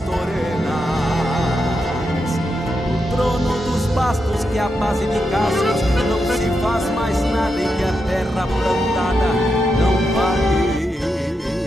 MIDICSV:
0, 0, Header, 1, 12, 480
1, 0, Start_track
1, 0, Tempo, 676437
1, 1263, Time_signature, 3, 2, 24, 8
1, 3192, Tempo, 659341
1, 6072, Tempo, 647948
1, 7807, End_track
2, 0, Start_track
2, 0, Title_t, "Violin section"
2, 0, Program_c, 0, 48
2, 0, Note_on_c, 0, 81, 37
2, 307, Note_on_c, 0, 83, 39
2, 787, Note_on_c, 0, 84, 31
2, 1911, Note_off_c, 0, 83, 0
2, 1911, Note_off_c, 0, 84, 0
2, 1911, Note_on_c, 0, 84, 39
2, 2443, Note_off_c, 0, 84, 0
2, 2446, Note_off_c, 0, 81, 0
2, 2719, Note_on_c, 0, 86, 27
2, 3197, Note_on_c, 0, 93, 29
2, 5322, Note_off_c, 0, 93, 0
2, 5323, Note_off_c, 0, 86, 0
2, 5594, Note_on_c, 0, 79, 31
2, 5594, Note_on_c, 0, 85, 30
2, 6077, Note_on_c, 0, 84, 35
2, 7246, Note_off_c, 0, 85, 0
2, 7670, Note_off_c, 0, 84, 0
2, 7670, Note_on_c, 0, 85, 35
2, 7807, Note_off_c, 0, 79, 0
2, 7807, Note_off_c, 0, 85, 0
2, 7807, End_track
3, 0, Start_track
3, 0, Title_t, "Violin section"
3, 0, Program_c, 1, 48
3, 0, Note_on_c, 1, 69, 56
3, 0, Note_on_c, 1, 77, 49
3, 2536, Note_off_c, 1, 69, 0
3, 2537, Note_off_c, 1, 77, 0
3, 3192, Note_on_c, 1, 81, 46
3, 3643, Note_off_c, 1, 81, 0
3, 3668, Note_on_c, 1, 79, 43
3, 4148, Note_off_c, 1, 79, 0
3, 4148, Note_on_c, 1, 77, 46
3, 4853, Note_off_c, 1, 77, 0
3, 4863, Note_on_c, 1, 74, 44
3, 5586, Note_off_c, 1, 74, 0
3, 6071, Note_on_c, 1, 82, 53
3, 6524, Note_off_c, 1, 82, 0
3, 6552, Note_on_c, 1, 81, 58
3, 7031, Note_on_c, 1, 79, 61
3, 7034, Note_off_c, 1, 81, 0
3, 7732, Note_off_c, 1, 79, 0
3, 7745, Note_on_c, 1, 74, 55
3, 7807, Note_off_c, 1, 74, 0
3, 7807, End_track
4, 0, Start_track
4, 0, Title_t, "Violin section"
4, 0, Program_c, 2, 48
4, 2714, Note_on_c, 2, 77, 32
4, 5560, Note_off_c, 2, 77, 0
4, 5585, Note_on_c, 2, 79, 40
4, 7807, Note_off_c, 2, 79, 0
4, 7807, End_track
5, 0, Start_track
5, 0, Title_t, "Ambient pad"
5, 0, Program_c, 3, 92
5, 0, Note_on_c, 3, 69, 50
5, 0, Note_on_c, 3, 72, 45
5, 0, Note_on_c, 3, 77, 48
5, 2701, Note_off_c, 3, 72, 0
5, 2702, Note_off_c, 3, 77, 0
5, 2703, Note_off_c, 3, 69, 0
5, 2709, Note_on_c, 3, 72, 48
5, 2710, Note_on_c, 3, 77, 48
5, 2711, Note_on_c, 3, 69, 45
5, 5558, Note_off_c, 3, 72, 0
5, 5559, Note_off_c, 3, 69, 0
5, 5559, Note_off_c, 3, 77, 0
5, 5587, Note_on_c, 3, 74, 53
5, 5590, Note_on_c, 3, 79, 48
5, 5592, Note_on_c, 3, 67, 43
5, 7807, Note_off_c, 3, 67, 0
5, 7807, Note_off_c, 3, 74, 0
5, 7807, Note_off_c, 3, 79, 0
5, 7807, End_track
6, 0, Start_track
6, 0, Title_t, "French horn section"
6, 0, Program_c, 4, 60
6, 3198, Note_on_c, 4, 69, 49
6, 3646, Note_off_c, 4, 69, 0
6, 3681, Note_on_c, 4, 67, 55
6, 4151, Note_on_c, 4, 65, 46
6, 4155, Note_off_c, 4, 67, 0
6, 4854, Note_off_c, 4, 65, 0
6, 4865, Note_on_c, 4, 62, 45
6, 5586, Note_off_c, 4, 62, 0
6, 6067, Note_on_c, 4, 70, 59
6, 6522, Note_off_c, 4, 70, 0
6, 6549, Note_on_c, 4, 69, 70
6, 7032, Note_off_c, 4, 69, 0
6, 7033, Note_on_c, 4, 67, 68
6, 7733, Note_off_c, 4, 67, 0
6, 7740, Note_on_c, 4, 62, 60
6, 7807, Note_off_c, 4, 62, 0
6, 7807, End_track
7, 0, Start_track
7, 0, Title_t, "Viola section"
7, 0, Program_c, 5, 48
7, 2713, Note_on_c, 5, 60, 35
7, 2713, Note_on_c, 5, 69, 37
7, 5560, Note_off_c, 5, 69, 0
7, 5589, Note_on_c, 5, 57, 41
7, 6040, Note_off_c, 5, 60, 0
7, 6069, Note_on_c, 5, 58, 45
7, 7807, Note_off_c, 5, 57, 0
7, 7807, Note_off_c, 5, 58, 0
7, 7807, End_track
8, 0, Start_track
8, 0, Title_t, "Cello section"
8, 0, Program_c, 6, 48
8, 0, Note_on_c, 6, 40, 55
8, 2539, Note_off_c, 6, 40, 0
8, 2717, Note_on_c, 6, 38, 39
8, 5562, Note_off_c, 6, 38, 0
8, 5589, Note_on_c, 6, 38, 51
8, 7807, Note_off_c, 6, 38, 0
8, 7807, End_track
9, 0, Start_track
9, 0, Title_t, "Double bass section"
9, 0, Program_c, 7, 48
9, 0, Note_on_c, 7, 28, 54
9, 2536, Note_off_c, 7, 28, 0
9, 2708, Note_on_c, 7, 38, 37
9, 5558, Note_off_c, 7, 38, 0
9, 5587, Note_on_c, 7, 38, 48
9, 7807, Note_off_c, 7, 38, 0
9, 7807, End_track
10, 0, Start_track
10, 0, Title_t, "Riser"
10, 0, Program_c, 8, 103
10, 0, Note_on_c, 8, 60, 56
10, 2712, Note_off_c, 8, 60, 0
10, 7807, End_track
11, 0, Start_track
11, 0, Title_t, "Sub drop"
11, 0, Program_c, 10, 103
11, 2712, Note_on_c, 10, 60, 42
11, 4151, Note_off_c, 10, 60, 0
11, 7807, End_track
12, 0, Start_track
12, 0, Title_t, "Taiko and cinematic ensemble drums"
12, 2714, Note_on_c, 9, 41, 44
12, 2785, Note_off_c, 9, 41, 0
12, 3438, Note_on_c, 9, 41, 27
12, 3510, Note_off_c, 9, 41, 0
12, 4152, Note_on_c, 9, 41, 71
12, 4225, Note_off_c, 9, 41, 0
12, 4632, Note_on_c, 9, 41, 61
12, 4704, Note_off_c, 9, 41, 0
12, 5108, Note_on_c, 9, 41, 54
12, 5181, Note_off_c, 9, 41, 0
12, 5586, Note_on_c, 9, 41, 69
12, 5659, Note_off_c, 9, 41, 0
12, 6070, Note_on_c, 9, 41, 63
12, 6144, Note_off_c, 9, 41, 0
12, 6554, Note_on_c, 9, 41, 61
12, 6628, Note_off_c, 9, 41, 0
12, 7036, Note_on_c, 9, 41, 72
12, 7110, Note_off_c, 9, 41, 0
12, 7512, Note_on_c, 9, 41, 70
12, 7586, Note_off_c, 9, 41, 0
12, 7807, End_track
0, 0, End_of_file